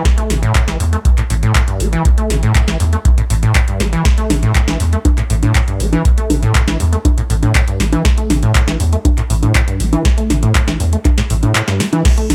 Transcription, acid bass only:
0.05 A2
0.18 A3
0.30 C3
0.43 A2
0.55 A2
0.68 E3
0.80 G2
0.93 A3
1.05 G2
1.18 A2
1.30 A2
1.43 A2
1.55 A2
1.68 G2
1.80 A3
1.93 E3
2.05 A2
2.18 A3
2.30 C3
2.43 A2
2.55 A2
2.68 E3
2.80 G2
2.93 A3
3.05 G2
3.18 A2
3.30 A2
3.43 A2
3.55 A2
3.68 G2
3.80 A3
3.93 E3
4.05 A2
4.18 A3
4.30 C3
4.43 A2
4.55 A2
4.68 E3
4.80 G2
4.93 A3
5.05 G2
5.18 A2
5.30 A2
5.43 A2
5.55 A2
5.68 G2
5.80 A3
5.93 E3
6.05 A2
6.18 A3
6.30 C3
6.43 A2
6.55 A2
6.68 E3
6.80 G2
6.93 A3
7.05 G2
7.18 A2
7.30 A2
7.43 A2
7.55 A2
7.68 G2
7.80 A3
7.93 E3
8.05 A2
8.18 A3
8.30 C3
8.43 A2
8.55 A2
8.68 E3
8.80 G2
8.93 A3
9.05 G2
9.18 A2
9.30 A2
9.43 A2
9.68 G2
9.80 A3
9.93 E3
10.05 A2
10.18 A3
10.30 C3
10.43 A2
10.55 A2
10.68 E3
10.80 G2
10.93 A3
11.05 G2
11.18 A2
11.30 A2
11.43 A2
11.55 A2
11.68 G2
11.80 A3
11.93 E3
12.05 A2
12.18 A3
12.30 C3

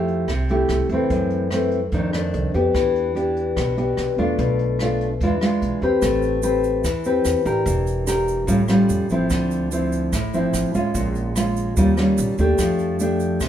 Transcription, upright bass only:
Already playing: F2
0.28 C2
0.69 C2
0.89 E2
1.10 F#2
1.92 F2
2.34 C2
2.54 F2
2.75 E2
3.57 B1
3.98 B1
4.18 E2
4.39 B1
5.21 E2
5.62 B1
5.82 E2
6.02 A1
6.84 E2
7.25 E2
7.46 A1
7.66 E1
8.48 A1
8.90 F2
9.11 A1
9.30 D2
10.13 A1
10.54 A1
10.75 D2
10.95 A#1
11.77 D#2
12.18 A#1
12.38 D#2
12.59 F2
13.40 C2

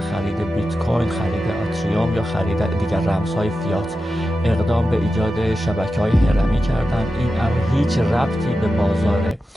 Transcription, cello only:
Already playing: G3
0.57 F#3
1.94 E3
2.40 E3
3.33 F#3
4.26 E3
6.17 F#3
8.04 G3

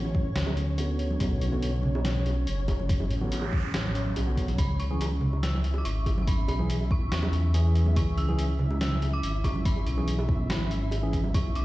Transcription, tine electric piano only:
0.78 D3 B3 F#4
1.53 D3 B3 F#4
3.21 D3 B3 F#4
4.27 D3 B3 F#4
4.91 E3 C#4 G#4
6.60 E3 C#4 G#4
7.54 E3 C#4 G#4
8.29 E3 C#4 G#4
9.98 E3 C#4 G#4
11.03 E3 C#4 G#4

